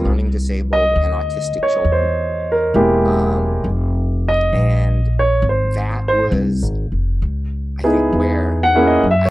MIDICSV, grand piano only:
0, 0, Header, 1, 2, 480
1, 0, Start_track
1, 0, Tempo, 896861
1, 31, Time_signature, 4, 2, 24, 8
1, 4970, End_track
2, 0, Start_track
2, 0, Title_t, "Grand piano"
2, 0, Program_c, 0, 0
2, 0, Control_c, 0, 64, 127
2, 38, Control_c, 0, 64, 0
2, 123, Control_c, 0, 64, 127
2, 389, Note_on_c, 0, 75, 80
2, 833, Note_off_c, 0, 75, 0
2, 871, Note_on_c, 0, 73, 63
2, 1003, Note_off_c, 0, 73, 0
2, 1029, Note_on_c, 0, 72, 56
2, 1329, Note_off_c, 0, 72, 0
2, 1347, Note_on_c, 0, 70, 60
2, 1472, Note_on_c, 0, 56, 51
2, 1473, Note_on_c, 0, 64, 48
2, 1476, Note_on_c, 0, 58, 47
2, 1476, Note_on_c, 0, 67, 59
2, 1481, Note_off_c, 0, 70, 0
2, 1950, Note_off_c, 0, 56, 0
2, 1951, Note_off_c, 0, 64, 0
2, 1952, Note_off_c, 0, 58, 0
2, 1952, Note_off_c, 0, 67, 0
2, 1957, Control_c, 0, 64, 0
2, 2293, Note_on_c, 0, 75, 78
2, 2741, Note_off_c, 0, 75, 0
2, 2779, Note_on_c, 0, 73, 68
2, 2913, Note_off_c, 0, 73, 0
2, 2939, Note_on_c, 0, 72, 56
2, 3239, Note_off_c, 0, 72, 0
2, 3255, Note_on_c, 0, 72, 74
2, 3339, Note_off_c, 0, 72, 0
2, 3972, Control_c, 0, 64, 127
2, 4195, Note_on_c, 0, 59, 47
2, 4196, Note_on_c, 0, 68, 60
2, 4197, Note_on_c, 0, 63, 46
2, 4198, Note_on_c, 0, 64, 46
2, 4333, Note_off_c, 0, 59, 0
2, 4333, Note_off_c, 0, 68, 0
2, 4334, Note_off_c, 0, 63, 0
2, 4334, Note_off_c, 0, 64, 0
2, 4620, Note_on_c, 0, 78, 82
2, 4684, Note_on_c, 0, 61, 52
2, 4684, Note_on_c, 0, 64, 53
2, 4686, Note_on_c, 0, 68, 59
2, 4689, Note_on_c, 0, 58, 56
2, 4723, Note_off_c, 0, 78, 0
2, 4749, Note_on_c, 0, 75, 64
2, 4820, Note_off_c, 0, 61, 0
2, 4820, Note_off_c, 0, 64, 0
2, 4820, Note_off_c, 0, 68, 0
2, 4822, Note_off_c, 0, 58, 0
2, 4826, Note_off_c, 0, 75, 0
2, 4838, Control_c, 0, 64, 0
2, 4874, Note_on_c, 0, 76, 73
2, 4946, Control_c, 0, 64, 127
2, 4953, Note_on_c, 0, 73, 55
2, 4960, Note_off_c, 0, 76, 0
2, 4970, Note_off_c, 0, 73, 0
2, 4970, End_track
0, 0, End_of_file